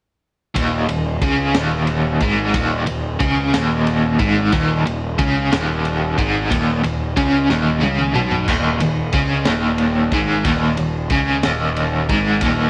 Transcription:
0.55 picked electric bass D#1, overdriven electric guitar D#2, kick, ride
0.89 picked electric bass D#1, overdriven electric guitar D#2, ride
1.22 picked electric bass C#2, overdriven electric guitar C#3, kick, ride
1.54 picked electric bass D#1, overdriven electric guitar D#2, snare, ride
1.87 ride
2.20 picked electric bass G#1, overdriven electric guitar G#2, kick, ride
2.54 picked electric bass D#1, overdriven electric guitar D#2, kick, ride
2.86 picked electric bass D#1, overdriven electric guitar D#2, ride
3.20 picked electric bass C#2, overdriven electric guitar C#3, kick, ride
3.54 picked electric bass D#1, overdriven electric guitar D#2, snare, ride
3.87 ride
4.19 picked electric bass G#1, overdriven electric guitar G#2, kick, ride
4.52 picked electric bass D#1, overdriven electric guitar D#2, kick, ride
4.85 picked electric bass D#1, overdriven electric guitar D#2, ride
5.18 picked electric bass C#2, overdriven electric guitar C#3, kick, ride
5.51 picked electric bass D#1, overdriven electric guitar D#2, snare, ride
5.85 ride
6.18 picked electric bass G#1, overdriven electric guitar G#2, kick, ride
6.50 picked electric bass D#1, overdriven electric guitar D#2, kick, ride
6.83 picked electric bass D#1, overdriven electric guitar D#2, ride
7.16 picked electric bass C#2, overdriven electric guitar C#3, kick, ride
7.49 picked electric bass D#1, overdriven electric guitar D#2, snare
7.81 picked electric bass C#2, overdriven electric guitar C#3, high tom
7.99 mid tom
8.15 picked electric bass B1, overdriven electric guitar B2, mid tom
8.31 floor tom
8.48 picked electric bass D#1, overdriven electric guitar D#2, kick, splash, crash
8.80 picked electric bass D#1, overdriven electric guitar D#2, ride
9.13 picked electric bass C#2, overdriven electric guitar C#3, kick, ride
9.45 picked electric bass D#1, overdriven electric guitar D#2, snare, ride
9.78 ride
10.12 picked electric bass G#1, overdriven electric guitar G#2, kick, ride
10.45 picked electric bass D#1, overdriven electric guitar D#2, kick, ride
10.77 picked electric bass D#1, overdriven electric guitar D#2, ride
11.10 picked electric bass C#2, overdriven electric guitar C#3, kick, ride
11.43 picked electric bass D#1, overdriven electric guitar D#2, snare, ride
11.76 ride
12.09 picked electric bass G#1, overdriven electric guitar G#2, kick, ride
12.41 picked electric bass D#1, overdriven electric guitar D#2, kick, ride

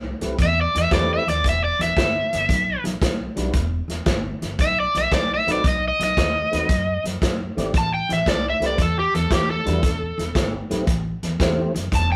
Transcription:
Already playing: upright bass C2
0.21 upright bass C2, tonewheel organ A3 C4 E4 G4 B4, snare, closed hi-hat
0.38 upright bass E2, kick, snare, closed hi-hat
0.43 electric slide guitar E5
0.61 electric slide guitar D5
0.75 upright bass E2, electric slide guitar E5, snare, closed hi-hat
0.91 upright bass E2, tonewheel organ A3 C4 E4 G4 B4, electric slide guitar D5, kick, snare, closed hi-hat
1.13 electric slide guitar E5
1.27 upright bass D#2, electric slide guitar D5, snare, closed hi-hat
1.44 upright bass E1, kick, snare, closed hi-hat
1.49 electric slide guitar E5
1.64 electric slide guitar D5
1.79 upright bass E1, electric slide guitar E5, snare, closed hi-hat
1.97 upright bass G1, kick, snare, closed hi-hat
2.33 upright bass G1, snare, closed hi-hat
2.49 upright bass B1, kick, snare, closed hi-hat
2.84 upright bass B1, snare, closed hi-hat
3.02 upright bass B1, kick, snare, closed hi-hat
3.36 upright bass B1, tonewheel organ G3 D4 E4 F#4 B4, snare, closed hi-hat
3.53 upright bass E1, kick, snare, closed hi-hat
3.88 upright bass E1, snare, closed hi-hat
4.06 upright bass G1, kick, snare, closed hi-hat
4.42 upright bass G1, snare, closed hi-hat
4.59 upright bass B1, electric slide guitar E5, kick, snare, closed hi-hat
4.80 electric slide guitar D5
4.95 upright bass B1, electric slide guitar E5, snare, closed hi-hat
5.12 upright bass B1, electric slide guitar D5, kick, snare, closed hi-hat
5.34 electric slide guitar E5
5.47 upright bass B1, tonewheel organ A3 C4 D#4 F#4 B4, snare, closed hi-hat
5.52 electric slide guitar D5
5.64 upright bass B1, electric slide guitar D#5, kick, snare, closed hi-hat
5.88 electric slide guitar D#5
5.99 upright bass B1, snare, closed hi-hat
6.04 electric slide guitar D#5
6.17 upright bass D#2, kick, snare, closed hi-hat
6.51 upright bass D#2, tonewheel organ A3 C4 D#4 F#4 B4, snare, closed hi-hat
6.69 upright bass F#2, kick, snare, closed hi-hat
7.04 upright bass F#2, snare, closed hi-hat
7.22 upright bass F#2, kick, snare, closed hi-hat
7.57 upright bass G#1, tonewheel organ A3 C4 E4 G4 D5, snare, closed hi-hat
7.73 upright bass A1, kick, snare, closed hi-hat
7.78 electric slide guitar A5
7.94 electric slide guitar G5
8.09 upright bass A1, electric slide guitar E5, snare, closed hi-hat
8.26 upright bass C2, electric slide guitar D5, kick, snare, closed hi-hat
8.50 electric slide guitar E5
8.60 upright bass C2, tonewheel organ A3 C4 E4 G4 B4, snare, closed hi-hat
8.66 electric slide guitar D5
8.78 upright bass E2, kick, snare, closed hi-hat
8.82 electric slide guitar A4
8.99 electric slide guitar G4
9.15 upright bass E2, electric slide guitar A4, snare, closed hi-hat
9.31 upright bass E2, electric slide guitar G4, kick, snare, closed hi-hat
9.51 electric slide guitar A4
9.65 upright bass E2, tonewheel organ G3 D4 E4 F#4 B4, snare, closed hi-hat
9.83 upright bass E1, kick, snare, closed hi-hat
10.18 upright bass E1, snare, closed hi-hat
10.35 upright bass G1, kick, snare, closed hi-hat
10.70 upright bass B1, tonewheel organ A3 C4 E4 G4 B4, snare, closed hi-hat
10.87 upright bass A1, kick, snare, closed hi-hat
11.23 upright bass E2, snare, closed hi-hat
11.39 upright bass E2, tonewheel organ A3 C4 E4 G4 C5, kick, snare, closed hi-hat
11.74 upright bass F#1, snare, closed hi-hat
11.92 upright bass E1, electric slide guitar A5, kick, snare, closed hi-hat
12.12 electric slide guitar G5

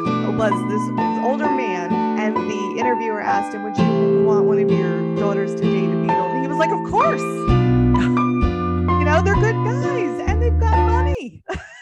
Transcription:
Already playing: upright piano D6
0.05 steel-string acoustic guitar B2 A3 D4 F#4 B4
0.51 upright piano B5
0.97 steel-string acoustic guitar A3 D4 F#4 B4, upright piano A5
1.43 steel-string acoustic guitar D4 F#4 B4, upright piano A5
1.90 steel-string acoustic guitar A3 D4 F#4 B4
2.36 steel-string acoustic guitar D4 F#4 B4, upright piano B5
2.82 upright piano A5
3.28 steel-string acoustic guitar B4, upright piano G5
3.33 steel-string acoustic guitar D4
3.77 steel-string acoustic guitar C3 E3 G3 A3 G4 C5
4.69 steel-string acoustic guitar E3 A3 G4 C5
5.16 steel-string acoustic guitar E3 A3 G4 C5
5.62 steel-string acoustic guitar E3 A3 G4 C5
6.09 steel-string acoustic guitar E3 A3 G4 C5, upright piano A5
7.01 steel-string acoustic guitar A3 G4 C5, upright piano D6
7.05 steel-string acoustic guitar E3
7.48 upright bass B1, steel-string acoustic guitar B2 B3 D4 F4 B4
7.94 upright piano B5
8.17 upright piano D6
8.41 upright bass F2, steel-string acoustic guitar B3 D4 F4 B4
8.88 steel-string acoustic guitar D4 F4, upright piano C6
9.33 upright bass B2, steel-string acoustic guitar B3 D4 F4 B4, upright piano B5
9.82 steel-string acoustic guitar D4 F4 B4
10.27 upright bass D#2
10.73 steel-string acoustic guitar F4 B4, upright piano A5
10.77 steel-string acoustic guitar D4

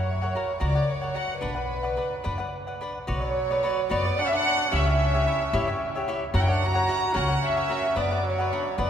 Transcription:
Already playing: upright bass F#2, cavaquinho A#4 C#5 F#5, violin section C#5
0.22 cavaquinho A#4 C#5 F#5
0.35 cavaquinho F#4 A#4 C#5 F#5
0.60 upright bass C#2, cavaquinho F#4 A#4 C#5 F#5, violin section D5
0.75 cavaquinho A#4 C#5 F#5
0.89 violin section C#5
1.02 cavaquinho A#4 C#5 F#5
1.14 cavaquinho F#4 A#4 C#5 F#5, violin section F#5
1.40 upright bass B1, cavaquinho D4 B4 D5 F#5, violin section B4
1.55 cavaquinho B4 D5 F#5
1.83 cavaquinho B4 D5 F#5
1.96 cavaquinho D4 B4 D5 F#5
2.24 upright bass F#2, cavaquinho D4 B4 D5 F#5
2.38 cavaquinho B4 D5 F#5
2.67 cavaquinho B4 D5 F#5
2.81 cavaquinho D4 B4 D5 F#5
3.07 upright bass B1, trumpet F#3, cavaquinho F#4 B4 C#5 D5, violin section C#5
3.21 cavaquinho B4 C#5 D5
3.50 cavaquinho B4 C#5 D5
3.63 cavaquinho F#4 B4 C#5 D5
3.90 upright bass F#2, trumpet B3, cavaquinho F#4 B4 C#5 D5, violin section D5
4.05 cavaquinho B4 C#5 D5
4.19 trumpet D4, violin section F#5
4.25 trumpet C#4, violin section E5
4.32 trumpet D4, cavaquinho B4 C#5 D5, violin section F#5
4.45 cavaquinho F#4 B4 C#5 D5
4.69 trumpet C#4, cavaquinho E4 G4 C#5
4.73 upright bass C#2, cavaquinho E5, violin section E5
4.86 cavaquinho G4 C#5 E5
5.13 cavaquinho G4 C#5 E5
5.26 cavaquinho E4 G4 C#5 E5
5.53 upright bass G2, cavaquinho E4 G4 C#5 E5
5.67 cavaquinho G4 C#5 E5
5.95 cavaquinho G4 C#5 E5
6.08 cavaquinho E4 G4 C#5 E5
6.34 upright bass F#2, trumpet C#4, cavaquinho F#4 A#4 C#5 F#5, violin section F#5
6.38 trumpet E4, violin section G5
6.45 trumpet D4, cavaquinho A#4 C#5 F#5
6.51 violin section F#5
6.62 trumpet F#4, violin section A#5
6.74 cavaquinho A#4 C#5 F#5
6.88 cavaquinho F#4 A#4 C#5 F#5
7.13 upright bass C#2, trumpet C#4, cavaquinho F#4 A#4 C#5 F#5, violin section F#5
7.28 cavaquinho A#4 C#5 F#5
7.42 trumpet C#4, violin section E5
7.56 cavaquinho A#4 C#5 F#5
7.69 cavaquinho F#4 A#4 C#5 F#5
7.96 upright bass F#2, trumpet B3, cavaquinho D4 B4 D5 F#5, violin section D5
8.11 cavaquinho B4 D5 F#5
8.22 trumpet F#3
8.28 violin section C#5
8.38 cavaquinho B4 D5 F#5
8.53 cavaquinho D4 B4 D5 F#5
8.78 upright bass F#2, trumpet B3, cavaquinho D4 B4 D5 F#5, violin section D5

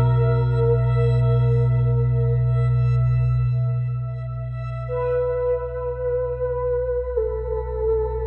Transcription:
Already playing: synth drone B1 B2, soft synth lead A#4, synth texture E5
3.47 synth drone B1 B2
4.88 soft synth lead B4
5.34 soft synth lead B4
7.17 soft synth lead A4

